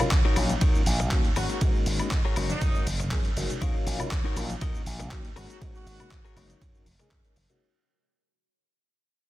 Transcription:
0.00 A#3 C#4 D#4 F4, shaker
0.11 D#2, kick, clap, closed hi-hat, ride, shaker
0.25 D#4 F#4 A#4 C#5, shaker
0.36 A#1 F#3 A#3 C#4 D#4 F4, open hi-hat, high woodblock, shaker
0.49 closed hi-hat, high conga, shaker
0.61 D#2 D#4 F#4 A#4 C#5, kick, closed hi-hat, ride, shaker
0.75 F#3 A#3 C#4 D#4 F4, shaker
0.86 A#1, open hi-hat, shaker
1.00 muted clean electric guitar stroke, closed hi-hat, low conga, shaker
1.11 D#2 F#3 A#3 C#4 D#4 F#4, muted clean electric guitar stroke, kick, clap, closed hi-hat, ride, shaker
1.25 closed hi-hat, shaker
1.36 G#1 G#3 A#3 C#4 D#4 F#4 G#4 A#4 C#5, open hi-hat, high conga, high woodblock, shaker
1.50 F#4, closed hi-hat, shaker
1.61 G#2 G#3 A#3 C#4 D#4 F#4, kick, closed hi-hat, ride, shaker
1.75 shaker
1.86 G#1, muted clean electric guitar stroke, open hi-hat, shaker
2.00 G#3 A#3 C#4 D#4 F#4, muted slap bass stroke, closed hi-hat, high woodblock, shaker
2.11 G#2, kick, clap, closed hi-hat, ride, shaker
2.25 F#4 G#4 A#4 C#5, shaker
2.36 F#1 G#3 A#3 C#4 D#4 F#4 A#4 C#5, open hi-hat, high woodblock, shaker
2.50 D#4, closed hi-hat, high conga, shaker
2.61 F#2, kick, closed hi-hat, ride, shaker
2.75 G#3 A#3 C#4 D#4 F#4, shaker
2.87 F#1, open hi-hat, high conga, shaker
3.00 muted clean electric guitar stroke, closed hi-hat, low conga, shaker
3.11 F#2 G#3 A#3 C#4 D#4 G#4, muted clean electric guitar stroke, kick, clap, open hi-hat, ride, shaker
3.25 closed hi-hat, shaker
3.36 F#1 G#3 A#3 C#4 D#4 F#4, open hi-hat, high conga, shaker
3.50 closed hi-hat, low conga, shaker
3.61 D#2 F#3 A#3 C#4 D#4 F#4 A#4 C#5 F5, kick, closed hi-hat, ride, shaker
3.75 shaker
3.86 A#1, muted clean electric guitar stroke, open hi-hat, shaker
3.99 F#3 A#3 C#4 D#4 F4, muted slap bass stroke, closed hi-hat, low conga, high woodblock, shaker
4.11 D#2, kick, clap, closed hi-hat, ride, shaker
4.25 D#4 F#4 A#4 C#5, shaker
4.36 A#1 F#3 A#3 C#4 D#4 F4, open hi-hat, high woodblock, shaker
4.50 closed hi-hat, high conga, shaker
4.61 D#2 D#4 F#4 A#4 D#5, kick, closed hi-hat, ride, shaker
4.74 F#3 A#3 C#4 D#4 F4, shaker
4.86 A#1, open hi-hat, shaker
5.00 muted clean electric guitar stroke, closed hi-hat, low conga, shaker
5.11 D#2 F#3 A#3 C#4 D#4 F#4, muted clean electric guitar stroke, kick, clap, closed hi-hat, ride, shaker
5.25 closed hi-hat, shaker
5.36 G#1 G#3 A#3 C#4 D#4 F#4 G#4 A#4 C#5, open hi-hat, high conga, high woodblock, shaker
5.50 F#4, closed hi-hat, shaker
5.61 G#2 G#3 A#3 C#4 D#4 F#4, kick, closed hi-hat, ride, shaker
5.75 F#4, shaker
5.86 G#1, muted clean electric guitar stroke, open hi-hat, shaker
5.99 G#3 A#3 C#4 D#4 F#4, muted slap bass stroke, closed hi-hat, low conga, high woodblock, shaker
6.11 G#2, kick, clap, closed hi-hat, ride, shaker
6.25 F#4 G#4 A#4 C#5, shaker
6.36 F#1 G#3 A#3 C#4 D#4 F#4 A#4 C#5, open hi-hat, high woodblock, shaker
6.50 closed hi-hat, high conga, shaker
6.61 F#2, kick, closed hi-hat, ride, shaker
6.74 G#3 A#3 C#4 D#4 F#4, shaker
6.86 F#1, open hi-hat, high conga, shaker
6.99 G#3 A#3 C#4 D#4 G#4, muted clean electric guitar stroke, closed hi-hat, low conga, shaker
7.11 F#2, muted clean electric guitar stroke, kick, clap, open hi-hat, ride, shaker
7.25 G#3 A#3 C#4 D#4 A#4, closed hi-hat, shaker
7.36 F#1, open hi-hat, high conga, shaker
7.49 G#3 A#3 C#4 D#4 F#4, closed hi-hat, low conga, shaker

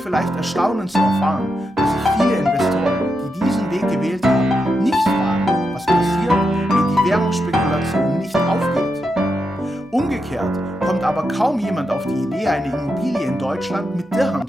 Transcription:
Already playing: C5
0.13 F1 F2
0.55 A3 C4 F4
0.94 G1 G2 A5
1.22 G5
1.37 G3 A#3 D4
1.77 D1 D2 A5
2.06 G5
2.19 G3 A#3 D4 D5
2.46 F5
2.59 F#1 F#2 E5
2.86 D5
3.00 A3 C4 D4
3.41 G1 G2
3.82 G3 A#3 D4
4.23 C2 C3 E5
4.51 G5
4.65 G3 C4 E4
4.92 A5
5.06 G1 G2
5.47 F3 B3 D4 G5
5.88 D2 F3 A5
6.29 E2 G3 B5
6.69 G2 B3 D6
6.97 B5
7.11 F2 A3
7.53 E1 E2 G5
7.94 E3 G3 C4 E5
8.34 F1 F2 D5
8.61 C5
8.75 D3 A3 D4 D5
9.03 E5
9.16 G1 G2 D5
9.58 D3 B3 D4
9.98 D1 D2
10.40 F#1 F#2
10.81 C2 C5
11.08 D5
11.23 C3 G3 E4
11.62 G2 E5
11.91 D5
12.05 C3 G3 E4
12.32 E5
12.45 D2 F5
12.73 D5
12.87 F3 G3 D4 E5
13.15 D5
13.28 G2
13.56 B4
13.70 F3 G3 D4
14.11 G2 E5

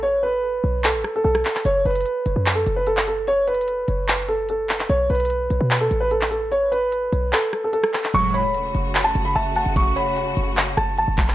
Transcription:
Already playing: A1
0.03 C#5
0.23 B4
0.64 B1
0.84 A4, clap
0.94 A1
1.04 cross-stick
1.16 A4
1.24 B1 A4
1.35 cross-stick
1.45 clap
1.55 clap
1.65 F#1 C#5, closed hi-hat
1.85 F#1 B4, closed hi-hat
1.91 closed hi-hat
1.96 closed hi-hat
2.01 closed hi-hat
2.06 closed hi-hat
2.26 F#1, closed hi-hat
2.36 F#2
2.46 clap, closed hi-hat
2.55 A4
2.67 F#1, closed hi-hat
2.76 B4
2.87 A4, closed hi-hat
2.97 clap
3.07 A4, closed hi-hat
3.27 C#5, closed hi-hat
3.48 B4, closed hi-hat
3.54 closed hi-hat
3.61 closed hi-hat
3.68 closed hi-hat
3.88 F#1, closed hi-hat
4.08 clap, closed hi-hat
4.29 A4, closed hi-hat
4.49 A4, closed hi-hat
4.69 clap, closed hi-hat, open hi-hat
4.76 clap, closed hi-hat
4.83 closed hi-hat
4.89 B1 C#5, closed hi-hat
5.10 B1 B4, closed hi-hat
5.15 closed hi-hat
5.20 closed hi-hat
5.25 closed hi-hat
5.30 closed hi-hat
5.50 B1, closed hi-hat
5.61 B2
5.71 clap, closed hi-hat
5.81 A4
5.91 A1, closed hi-hat
6.00 B4
6.11 A4, closed hi-hat
6.21 clap
6.31 A4, closed hi-hat
6.52 C#5, closed hi-hat
6.72 B4, closed hi-hat
6.92 closed hi-hat
7.12 B1, closed hi-hat
7.33 A4, clap, closed hi-hat
7.53 cross-stick, closed hi-hat
7.64 A4
7.73 A4, closed hi-hat
7.84 cross-stick
7.94 clap, open hi-hat
8.04 clap
8.14 F#1 C#2 A2 C#3 F#3 A3 F#4 C#6, closed hi-hat
8.34 C#5 B5, closed hi-hat
8.44 E1
8.54 closed hi-hat
8.75 F#1, closed hi-hat
8.95 clap, closed hi-hat
9.04 A5
9.15 F#1, closed hi-hat
9.25 B5
9.35 F#1 E5 A5, closed hi-hat
9.56 F#5 A5, closed hi-hat
9.66 F#1, closed hi-hat
9.76 C#6, kick, closed hi-hat
9.96 C#5 B5, closed hi-hat
10.17 closed hi-hat
10.37 F#1, closed hi-hat
10.57 clap, closed hi-hat
10.77 F#1 A5, cross-stick, closed hi-hat
10.98 G1 A5, closed hi-hat
11.08 F#1
11.18 kick, clap, open hi-hat
11.28 clap

